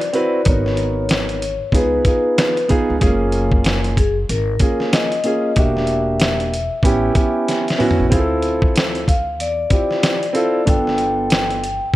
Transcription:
Already playing: vibraphone D5
0.01 closed hi-hat
0.13 grand piano C4 E4 F#4 B4, closed hi-hat
0.45 upright bass G#1, grand piano B3 D#4 F#4 A#4, vibraphone C#5, kick, closed hi-hat
0.66 snare
0.77 closed hi-hat
1.09 snare, closed hi-hat
1.29 closed hi-hat
1.42 closed hi-hat
1.72 upright bass C#2, grand piano B3 D#4 F4 G#4, vibraphone B4, kick, closed hi-hat
2.04 grand piano B3 D#4 F4 G#4, kick, closed hi-hat
2.38 snare, closed hi-hat
2.57 closed hi-hat
2.68 grand piano B3 D#4 F4 G#4, kick, closed hi-hat
2.90 upright bass C#2
3.00 upright bass F#1, grand piano G#3 C#4 F4 G#4, kick, closed hi-hat
3.06 grand piano A#3
3.32 closed hi-hat
3.52 kick
3.64 snare, closed hi-hat
3.84 closed hi-hat
3.97 vibraphone G#4, kick, closed hi-hat
4.29 upright bass G#1, vibraphone A#4, closed hi-hat
4.59 grand piano A#3 C#4 F4 G#4, kick, closed hi-hat
4.80 snare
4.93 vibraphone D#5, snare, closed hi-hat
5.12 closed hi-hat
5.24 grand piano A#3 C#4 F4 G#4, closed hi-hat
5.56 upright bass E1, grand piano A#3 D4 F#4 G4, vibraphone E5, kick, closed hi-hat
5.77 snare
5.87 closed hi-hat
6.20 snare, closed hi-hat
6.40 closed hi-hat
6.54 closed hi-hat
6.83 upright bass A1, grand piano B3 C#4 E4 G4, kick, closed hi-hat
7.14 grand piano B3 C#4 E4 G4, kick, closed hi-hat
7.48 snare, closed hi-hat
7.68 snare, closed hi-hat
7.78 grand piano B3 C#4 E4 F#4, mid tom, open hi-hat
7.91 floor tom
8.00 upright bass A1
8.10 upright bass D2, grand piano C4 E4 F4 G#4, kick, closed hi-hat
8.19 grand piano A4
8.42 closed hi-hat
8.62 kick
8.76 snare, closed hi-hat
8.95 closed hi-hat
9.08 vibraphone F5, kick, closed hi-hat
9.40 upright bass E2, vibraphone D5, closed hi-hat
9.70 grand piano C4 E4 F4 G4, kick, closed hi-hat
9.91 snare
10.03 snare, closed hi-hat
10.23 closed hi-hat
10.33 grand piano C4 E4 F4 A4, closed hi-hat
10.65 upright bass G1, grand piano B3 D4 F4 A4, kick, closed hi-hat
10.69 vibraphone G5
10.87 snare
10.98 closed hi-hat
11.30 snare, closed hi-hat
11.50 closed hi-hat
11.64 closed hi-hat

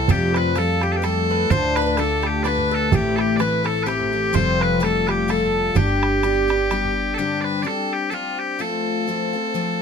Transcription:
Already playing: bagpipes A4, clarinet A4
0.08 upright bass F2, twelve-string acoustic guitar F2 C3 F3 G3 A3 F4, bouzouki G4, clarinet G4, bagpipes G4, bodhran
0.34 clarinet B4, bouzouki B4, bagpipes B4, bodhran
0.55 twelve-string acoustic guitar F3 G3 A3 F4, bouzouki A4, clarinet A4, bagpipes A4, bodhran
0.81 clarinet G4, bagpipes G4, bouzouki G4, bodhran
0.92 bagpipes A4
0.96 bagpipes G4, clarinet B4
1.02 twelve-string acoustic guitar F3 G3 A3 F4, bagpipes A4, clarinet A4, bouzouki A4, bodhran
1.30 bouzouki B4
1.50 upright bass D2, twelve-string acoustic guitar D2 A2 D3 A3 D4 F4, bagpipes C5, bouzouki C5, clarinet C5, bodhran
1.76 clarinet B4, bagpipes B4, bouzouki B4, bodhran
1.82 bouzouki B4
1.86 bouzouki B4
1.97 twelve-string acoustic guitar D3 A3 D4 F4, clarinet A4, bouzouki A4, bagpipes A4, bodhran
2.22 bouzouki G4, bodhran
2.26 bagpipes G4
2.43 twelve-string acoustic guitar D3 A3 D4 F4, bouzouki B4, clarinet B4, bagpipes D5, bodhran
2.47 bagpipes B4
2.58 bodhran
2.71 bouzouki A4, bagpipes A4
2.91 upright bass A1, twelve-string acoustic guitar A2 E3 A3 C4 E4, clarinet G4, bouzouki G4, bagpipes G4, bodhran
3.16 clarinet G4, bagpipes A4, bodhran
3.20 bagpipes G4
3.36 twelve-string acoustic guitar E3, bouzouki B4, bagpipes D5, bodhran
3.40 twelve-string acoustic guitar A3 C4 E4, bagpipes B4, clarinet B4
3.64 bouzouki A4, bagpipes A4, clarinet A4, bodhran
3.83 twelve-string acoustic guitar E3 C4, bouzouki G4, bagpipes G4 B4
3.87 twelve-string acoustic guitar A3 E4, clarinet G4, bodhran
4.01 bodhran
4.13 twelve-string acoustic guitar A3 C4 E4
4.33 upright bass F1, twelve-string acoustic guitar F2 C3 F3 G3 A3 F4, bouzouki C5, clarinet C5, bagpipes C5, bodhran
4.60 clarinet B4, bagpipes B4, bodhran
4.80 twelve-string acoustic guitar F3 G3 A3 F4, bouzouki A4, clarinet A4, bodhran
4.84 bagpipes A4
5.07 bouzouki G4, clarinet G4, bagpipes G4 B4, bodhran
5.28 twelve-string acoustic guitar F3 G3 A3 F4, bouzouki A4, bagpipes A4, clarinet A4, bodhran
5.43 bodhran
5.72 upright bass G1, twelve-string acoustic guitar G3, bouzouki G4, clarinet A4
5.76 twelve-string acoustic guitar B3 D4 G4, bagpipes G4, clarinet G4, bodhran
6.03 bodhran
6.23 twelve-string acoustic guitar G3 B3 D4 G4, bodhran
6.48 twelve-string acoustic guitar B3 D4 G4, bodhran
6.71 twelve-string acoustic guitar G3 B3 D4 G4, bodhran
6.85 bodhran
7.14 bagpipes G4 A4
7.18 twelve-string acoustic guitar G2 D3 G3 C4 D4 G4
7.41 bagpipes B4 D5
7.63 twelve-string acoustic guitar G3 C4 D4 G4, bagpipes D5
7.67 bagpipes A4
7.93 bagpipes G4
8.10 twelve-string acoustic guitar G3 C4 D4 G4, bagpipes F4 A4
8.39 bagpipes G4
8.59 twelve-string acoustic guitar F3 A3 C4 F4, bagpipes A4
9.07 twelve-string acoustic guitar F3 A3 C4 F4
9.33 twelve-string acoustic guitar A3 C4 F4
9.54 twelve-string acoustic guitar F3 A3 C4 F4

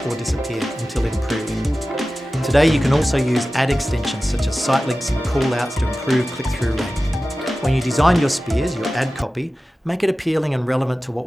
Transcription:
Already playing: string section F3 C4 G4, felt piano E4 F4 G4 D5
0.02 snare, shaker
0.10 string section D4, cross-stick, closed hi-hat, shaker
0.28 analog synth bass D2, kick, closed hi-hat
0.35 felt piano E4 F4 G4 C5
0.44 closed hi-hat, shaker
0.50 felt piano E4 F4, cross-stick, closed hi-hat
0.55 felt piano G4 C5
0.62 snare, closed hi-hat
0.71 cross-stick, shaker
0.79 snare, closed hi-hat, shaker
0.96 analog synth bass A1, closed hi-hat
1.05 cross-stick, snare
1.10 felt piano E4 F4, kick, closed hi-hat, shaker
1.14 felt piano G4 C5
1.23 closed hi-hat
1.30 snare, closed hi-hat
1.39 shaker
1.48 analog synth bass A1, cross-stick, closed hi-hat, open hi-hat, shaker
1.57 closed hi-hat
1.65 analog synth bass D2, kick, closed hi-hat
1.72 felt piano E4 F4 G4 D5, closed hi-hat, shaker
1.81 closed hi-hat, shaker
1.87 felt piano E4 F4, cross-stick
1.92 felt piano G4 C5
1.99 snare, closed hi-hat
2.08 shaker
2.16 closed hi-hat, shaker
2.33 analog synth bass C2, cross-stick, snare, closed hi-hat
2.40 felt piano E4 F4 G4 C5
2.50 kick, snare, closed hi-hat, shaker
2.56 felt piano E4 F4, closed hi-hat
2.60 felt piano G4 C5
2.67 analog synth bass A1, snare, closed hi-hat
2.76 snare, high tom, shaker
2.85 analog synth bass D2, cross-stick, snare, closed hi-hat, shaker
2.94 analog synth bass A1, snare
3.02 analog synth bass C2, string section F3 D#4 A#4 D6, synth pluck G5, kick, closed hi-hat
3.09 felt piano D#4 F4 A#4 D5
3.19 closed hi-hat, shaker
3.25 felt piano D#4 F4, cross-stick, closed hi-hat
3.29 felt piano A#4 D5
3.36 synth pluck F5, snare, closed hi-hat
3.45 cross-stick, shaker
3.53 snare, closed hi-hat, shaker
3.70 analog synth bass G1, synth pluck F5, closed hi-hat
3.79 cross-stick, snare
3.84 felt piano D#4 F4, kick, closed hi-hat, shaker
3.89 felt piano A#4 D5
3.97 closed hi-hat
4.04 synth pluck G5, snare, closed hi-hat
4.14 shaker
4.22 analog synth bass G1, cross-stick, closed hi-hat, open hi-hat, shaker
4.32 closed hi-hat
4.39 analog synth bass C2, synth pluck D#5, kick, closed hi-hat
4.46 felt piano D#4 F4 A#4 D#5, closed hi-hat
4.56 snare, closed hi-hat, shaker
4.62 felt piano D#4 F4, cross-stick
4.66 felt piano A#4 D5, snare, closed hi-hat
4.69 snare, closed hi-hat
4.73 synth pluck C5, snare, closed hi-hat
4.82 shaker
4.90 synth pluck D5, closed hi-hat, shaker
5.08 analog synth bass A#1, cross-stick, closed hi-hat
5.15 felt piano D#4 F4 A#4 D5
5.24 kick, snare, closed hi-hat, shaker
5.30 felt piano D#4 F4, closed hi-hat
5.35 felt piano A#4 D#5
5.42 snare, closed hi-hat
5.51 snare, shaker
5.59 cross-stick, closed hi-hat, shaker
5.76 analog synth bass C2, synth pluck A#5, kick, closed hi-hat
5.84 felt piano D#4 F4 A#4 D5
5.93 closed hi-hat, shaker
5.99 felt piano D#4 F4, cross-stick, closed hi-hat
6.03 felt piano A#4 D5
6.10 synth pluck A5, snare, closed hi-hat
6.20 cross-stick, shaker
6.28 snare, closed hi-hat, shaker
6.44 analog synth bass G1, synth pluck A5, closed hi-hat
6.54 cross-stick, snare
6.59 felt piano D#4 F4, kick, closed hi-hat, shaker
6.63 felt piano A#4 D5, closed hi-hat
6.71 closed hi-hat
6.79 synth pluck A#5, snare, closed hi-hat
6.88 shaker
6.96 analog synth bass G1, cross-stick, closed hi-hat, open hi-hat, shaker
7.05 closed hi-hat
7.13 analog synth bass C2, synth pluck G5, kick, closed hi-hat
7.21 felt piano D#4 F4 A#4 D#5, closed hi-hat
7.30 closed hi-hat, shaker
7.36 felt piano D#4 F4, cross-stick
7.41 felt piano A#4 D5
7.47 synth pluck D#5, snare, closed hi-hat
7.56 shaker
7.65 synth pluck F5, kick, closed hi-hat, shaker
7.81 cross-stick, closed hi-hat
7.89 felt piano D#4 F4 A#4 D5, shaker
7.98 kick, snare, closed hi-hat, shaker
8.06 analog synth bass A#1, felt piano D#4 F4 A#4 D#5, closed hi-hat
8.16 snare, closed hi-hat
8.25 snare, shaker
8.33 string section C4 G4 D5, cross-stick, closed hi-hat, shaker
8.50 analog synth bass D2, synth pluck E5, kick, closed hi-hat
8.58 felt piano E4 F4 G4 C5
8.67 closed hi-hat, shaker
8.73 felt piano D4 F4, cross-stick, closed hi-hat
8.78 felt piano G4 C5
8.85 synth pluck F5, snare, closed hi-hat
8.94 cross-stick, shaker
9.02 snare, closed hi-hat, shaker
9.19 synth pluck F5, closed hi-hat

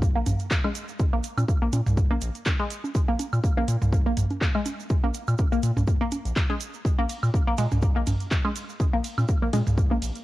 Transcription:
Already playing: analog synth bass C2
0.02 kick, shaker
0.16 analog synth bass A#1, synth arpeggio sound A#3
0.26 analog synth bass A#1, closed hi-hat, mid tom, low bongo, shaker
0.39 closed hi-hat, shaker
0.51 kick, clap, shaker
0.64 synth arpeggio sound G#3, low bongo, high woodblock
0.75 closed hi-hat, shaker
0.88 shaker
1.00 kick, low bongo, shaker
1.13 analog synth bass A#1, synth arpeggio sound A#3
1.24 closed hi-hat, shaker
1.37 analog synth bass A#2, low bongo, high woodblock, shaker
1.48 kick, shaker
1.62 analog synth bass A#1, synth arpeggio sound A#3
1.73 analog synth bass A#2, closed hi-hat, low bongo, shaker
1.86 analog synth bass C2, mid tom, shaker
1.97 kick, shaker
2.11 analog synth bass A#1, synth arpeggio sound A#3, low bongo
2.21 analog synth bass A#1, closed hi-hat, shaker
2.35 closed hi-hat, shaker
2.46 kick, clap, low bongo, shaker
2.60 synth arpeggio sound G#3
2.70 closed hi-hat, shaker
2.84 low bongo, shaker
2.95 kick, shaker
3.08 analog synth bass A#1, synth arpeggio sound A#3
3.19 closed hi-hat, low bongo, shaker
3.33 analog synth bass A#2, high woodblock, shaker
3.44 kick, shaker
3.57 analog synth bass A#1, synth arpeggio sound A#3, low bongo
3.68 analog synth bass A#2, closed hi-hat, shaker
3.82 analog synth bass C2, mid tom, shaker
3.92 kick, low bongo, shaker
4.06 analog synth bass A#1, synth arpeggio sound A#3
4.17 analog synth bass A#1, closed hi-hat, mid tom, shaker
4.30 closed hi-hat, low bongo, shaker
4.41 kick, clap, shaker
4.55 synth arpeggio sound G#3, high woodblock
4.66 closed hi-hat, low bongo, shaker
4.80 shaker
4.90 kick, shaker
5.03 analog synth bass A#1, synth arpeggio sound A#3, low bongo
5.14 closed hi-hat, shaker
5.28 analog synth bass A#2, high woodblock, shaker
5.38 kick, low bongo, shaker
5.52 analog synth bass A#1, synth arpeggio sound A#3, shaker
5.63 analog synth bass A#2, closed hi-hat, shaker
5.77 analog synth bass C2, mid tom, low bongo, shaker
5.87 kick, shaker
6.01 synth arpeggio sound A#3
6.12 closed hi-hat, low bongo, shaker
6.25 analog synth bass A#1, closed hi-hat, shaker
6.36 kick, clap, shaker
6.50 synth arpeggio sound G#3, low bongo
6.61 closed hi-hat, shaker
6.74 shaker
6.85 kick, shaker
6.99 analog synth bass A#1, synth arpeggio sound A#3, low bongo
7.09 closed hi-hat, ride, shaker
7.23 analog synth bass A#2, high woodblock, shaker
7.34 kick, low bongo, shaker
7.47 analog synth bass A#1, synth arpeggio sound A#3
7.58 analog synth bass A#2, synth arpeggio sound G#3, closed hi-hat, ride, shaker
7.71 analog synth bass C2, mid tom, low bongo, shaker
7.82 kick, shaker
7.96 analog synth bass A#1, synth arpeggio sound A#3
8.07 analog synth bass A#1, closed hi-hat, mid tom, ride, low bongo, shaker
8.20 closed hi-hat, shaker
8.31 kick, clap, shaker
8.45 synth arpeggio sound G#3, low bongo, high woodblock
8.56 closed hi-hat, ride, shaker
8.70 shaker
8.80 kick, low bongo, shaker
8.94 analog synth bass A#1, synth arpeggio sound A#3
9.04 closed hi-hat, ride, shaker
9.18 analog synth bass A#2, low bongo, high woodblock, shaker
9.29 kick, shaker
9.42 analog synth bass A#1, synth arpeggio sound A#3
9.53 analog synth bass A#2, synth arpeggio sound G#3, closed hi-hat, ride, low bongo, shaker
9.67 analog synth bass C2, mid tom, shaker
9.78 kick, shaker
9.91 analog synth bass A#1, synth arpeggio sound A#3, low bongo
10.02 analog synth bass A#1, closed hi-hat, ride, shaker
10.15 closed hi-hat, shaker

